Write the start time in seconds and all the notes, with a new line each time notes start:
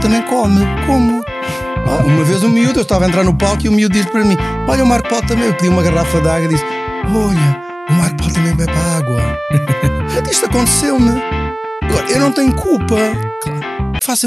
Already playing: F4
0.11 C4 F4 A4 E5
0.43 F2 G4, muted clean electric guitar stroke
0.61 C2 C4 F4 A4 F5
0.76 D2 C4 F4 A4 E5
0.94 muted clean electric guitar stroke
1.10 muted clean electric guitar stroke
1.20 D5
1.27 C4 F4 A4 C5 E5, muted slap bass stroke
1.42 C4 F4 A4 E5
1.61 muted slap bass stroke
1.75 A1, muted clean electric guitar stroke
1.93 muted clean electric guitar stroke
2.08 C4 F4 A4 E5
2.41 muted clean electric guitar stroke
2.59 C4 F4 A4 E5
2.75 muted slap bass stroke
2.92 C2, muted clean electric guitar stroke
3.08 C4 F4 A4 E5
3.25 C2, muted clean electric guitar stroke
3.40 D2 C4 F4 A4 E5
3.58 muted clean electric guitar stroke
3.73 muted clean electric guitar stroke
3.90 C4 F4 A4 E5, muted slap bass stroke
4.06 A4, muted clean electric guitar stroke
4.24 muted slap bass stroke
4.38 A1 C4 F4 A4 E5
4.56 muted clean electric guitar stroke
4.71 C2 C5, muted clean electric guitar stroke
4.89 muted clean electric guitar stroke
5.04 C4 F4 A4 D5 E5
5.21 C2 C4 F4 A4 E5
5.37 C4 F4 A4 C5 E5
5.70 F2, muted clean electric guitar stroke
5.88 C2 C4 F4 A4 F5
6.02 D2 C4 F4 A4 C5 E5
6.21 muted clean electric guitar stroke
6.37 muted clean electric guitar stroke
6.53 C4 F4 A4 E5, muted slap bass stroke
6.70 C4 F4 A4 E5
6.87 muted slap bass stroke
7.02 A1 G4, muted clean electric guitar stroke
7.21 muted clean electric guitar stroke
7.36 C4 F4 A4 E5
7.69 muted clean electric guitar stroke
7.87 C4 F4 A4 E5
8.02 D3
8.19 D2, muted clean electric guitar stroke
8.35 C4 F4 A4 E5
8.52 C2, muted clean electric guitar stroke
8.67 D2 C4 F4 A4 C5 E5
8.85 muted clean electric guitar stroke
9.00 D5, muted clean electric guitar stroke
9.18 D2 C4 F4 A4 E5
9.33 muted slap bass stroke, muted clean electric guitar stroke
9.50 D3
9.67 C4 F4 A4 C5 E5
9.84 D2, muted clean electric guitar stroke
9.99 D2 A4, muted clean electric guitar stroke
10.18 muted clean electric guitar stroke
10.33 C4 F4 G4 A4 E5
10.50 C2 C4 F4 A4 E5
10.65 A1 C4 F4 G4 A4 E5
10.98 C2 A4, muted clean electric guitar stroke
11.16 C4 F4 A4 F5
11.31 D2 C4 F4 A4 E5
11.49 muted clean electric guitar stroke
11.64 muted clean electric guitar stroke
11.82 D2 C4 F4 G4 A4 E5
11.97 C4 F4 A4 E5
12.15 D3
12.29 muted clean electric guitar stroke
12.47 D2 A4, muted clean electric guitar stroke
12.63 G4, muted slap bass stroke
12.80 F2, muted clean electric guitar stroke
12.96 C4 F4 A4 E5
13.13 A2 A4, muted clean electric guitar stroke
13.46 D3, muted clean electric guitar stroke
13.61 C4 F4 G4 A4 E5
13.79 C2, muted clean electric guitar stroke
13.94 D2 C4 F4 A4 E5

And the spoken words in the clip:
também come. Como? Ah, uma vez um miúdo, eu estava a entrar no palco e o miúdo disse para mim: Olha, o Marco Paulo também. Eu pedi uma garrafa de água e disse: Olha, o Marco Paulo também bebe água. Mas isto aconteceu-me. Agora, eu não tenho culpa. Claro. Faço